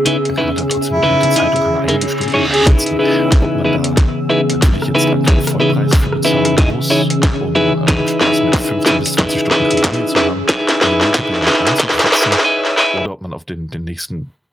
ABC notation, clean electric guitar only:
X:1
M:4/4
L:1/16
Q:"Swing 16ths" 1/4=92
K:C#m
V:1 name="Clean electric guitar"
[C,DEGB] z [C,DEGB] z3 [C,DEGB]2 [C,DEGd] z2 [C,DEG^A] z2 [C,DEGc] z | [DEGB]2 [DEGB]4 [DEGB] z3 [DEGB] z3 [DEGB] z | [DEGB] z [DEGB] z3 [DEGB]2 [DEGd] z [DEGc] z3 [DEGB] z | [DEGB]2 [DEGB]4 [DEGB] z [DEGB]2 [DEGB]4 [DEGB] z |
[DEGB]2 [DEGB]2 [DEGB]2 [DEGB]2 [DEGB]2 [DEGB]2 [DEGB]2 [DEGB]2 |]